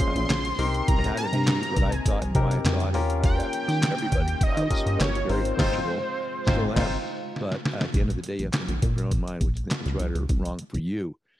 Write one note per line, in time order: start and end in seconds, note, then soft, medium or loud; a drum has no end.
0.00 0.57 G#3 medium
0.00 0.57 A#3 medium
0.00 0.47 C#4 medium
0.00 0.57 C#4 medium
0.00 0.47 F4 medium
0.00 0.47 G#4 medium
0.00 0.47 C5 medium
0.00 0.89 C6 loud
0.00 kick medium
0.00 closed hi-hat medium
0.15 0.27 A#1 medium
0.15 closed hi-hat soft
0.29 0.53 A#1 medium
0.29 snare loud
0.29 clap medium
0.29 closed hi-hat medium
0.45 closed hi-hat soft
0.58 0.82 C2 loud
0.58 2.92 C3 medium
0.58 1.53 C4 loud
0.58 2.92 C4 medium
0.58 2.92 D#4 medium
0.58 1.53 D#4 medium
0.58 2.92 G4 medium
0.58 1.53 G4 medium
0.58 2.92 A#4 medium
0.58 1.54 A#4 loud
0.58 open hi-hat medium
0.74 closed hi-hat soft
0.88 1.12 C2 loud
0.88 1.18 A#5 loud
0.88 kick loud
0.88 closed hi-hat medium
1.04 closed hi-hat medium
1.17 1.96 A#5 loud
1.17 closed hi-hat medium
1.33 1.57 C3 medium
1.33 closed hi-hat soft
1.47 snare loud
1.47 clap loud
1.47 closed hi-hat loud
1.63 closed hi-hat medium
1.76 2.00 C2 medium
1.76 kick loud
1.76 closed hi-hat medium
1.92 2.31 G#5 loud
1.92 closed hi-hat medium
2.06 kick loud
2.06 closed hi-hat loud
2.21 2.33 C2 loud
2.21 closed hi-hat medium
2.35 2.59 C3 medium
2.35 2.82 C4 medium
2.35 2.82 D#4 medium
2.35 2.83 G4 medium
2.35 2.83 A#4 loud
2.35 kick medium
2.35 closed hi-hat medium
2.51 closed hi-hat medium
2.65 2.96 F2 medium
2.65 snare loud
2.65 clap medium
2.65 closed hi-hat medium
2.80 closed hi-hat soft
2.94 3.42 D#2 loud
2.94 5.27 D#3 medium
2.94 5.27 A#3 medium
2.94 5.27 C#4 medium
2.94 3.89 C#4 loud
2.94 5.27 F4 medium
2.94 3.89 F4 loud
2.94 5.27 G4 medium
2.94 3.89 G4 loud
2.94 3.89 A#4 loud
2.94 open hi-hat medium
3.10 closed hi-hat soft
3.24 4.44 G5 loud
3.24 kick loud
3.24 closed hi-hat medium
3.40 closed hi-hat soft
3.53 closed hi-hat medium
3.68 3.92 D#3 medium
3.68 closed hi-hat soft
3.83 snare loud
3.83 clap medium
3.83 closed hi-hat medium
3.98 closed hi-hat medium
4.12 4.36 D#2 medium
4.12 kick loud
4.12 closed hi-hat medium
4.28 closed hi-hat medium
4.41 4.47 D#3 medium
4.41 5.03 D#5 loud
4.41 kick loud
4.41 closed hi-hat loud
4.57 4.68 D#3 loud
4.57 closed hi-hat medium
4.70 5.18 C#4 medium
4.70 5.18 F4 medium
4.70 5.18 G4 medium
4.70 5.18 A#4 medium
4.70 kick medium
4.70 closed hi-hat medium
4.86 4.97 G2 medium
4.86 closed hi-hat soft
5.00 5.24 G1 medium
5.00 5.32 C#5 loud
5.00 snare medium
5.00 clap medium
5.00 closed hi-hat medium
5.15 closed hi-hat soft
5.29 5.53 G#1 loud
5.29 7.91 G#3 medium
5.29 7.91 C4 medium
5.29 5.57 C4 medium
5.29 5.57 D#4 medium
5.29 7.91 F4 medium
5.29 5.58 F4 medium
5.29 5.59 A#4 medium
5.29 7.36 C5 medium
5.29 open hi-hat medium
5.45 closed hi-hat medium
5.58 5.79 G#1 loud
5.58 5.74 G#3 loud
5.58 5.79 C4 loud
5.58 5.79 D#4 loud
5.58 5.74 F4 loud
5.58 5.79 F4 loud
5.58 5.74 C5 loud
5.58 kick loud
5.58 snare loud
5.58 crash medium
6.47 6.67 G#1 loud
6.47 6.62 G#3 loud
6.47 6.67 C4 medium
6.47 6.67 D#4 medium
6.47 6.67 F4 medium
6.47 6.62 F4 loud
6.47 6.62 C5 loud
6.47 kick loud
6.47 snare loud
6.75 6.97 G#1 loud
6.75 6.92 G#3 loud
6.75 6.96 C4 loud
6.75 6.96 D#4 loud
6.75 6.97 F4 loud
6.75 6.92 F4 loud
6.75 6.92 C5 loud
6.75 kick loud
6.75 snare loud
6.75 crash medium
7.36 snare soft
7.52 snare medium
7.65 snare medium
7.81 snare medium
7.94 8.18 A#1 loud
7.94 kick loud
7.94 closed hi-hat medium
8.10 closed hi-hat soft
8.24 closed hi-hat medium
8.39 8.50 A#1 medium
8.39 closed hi-hat soft
8.53 snare loud
8.53 clap medium
8.53 closed hi-hat medium
8.68 8.80 A#1 loud
8.68 closed hi-hat medium
8.82 9.19 A#2 loud
8.82 kick loud
8.82 closed hi-hat medium
8.98 closed hi-hat medium
9.11 kick loud
9.11 closed hi-hat medium
9.28 closed hi-hat medium
9.41 9.65 A#1 medium
9.41 kick medium
9.41 closed hi-hat medium
9.57 closed hi-hat soft
9.71 snare medium
9.71 clap medium
9.71 closed hi-hat medium
9.86 9.97 C#2 medium
9.86 closed hi-hat soft
9.99 10.12 C2 loud
9.99 closed hi-hat medium
10.15 10.26 C#2 loud
10.15 closed hi-hat soft
10.29 10.53 C2 loud
10.29 kick loud
10.29 closed hi-hat medium
10.45 closed hi-hat soft
10.59 closed hi-hat medium
10.74 10.80 C2 medium
10.74 closed hi-hat soft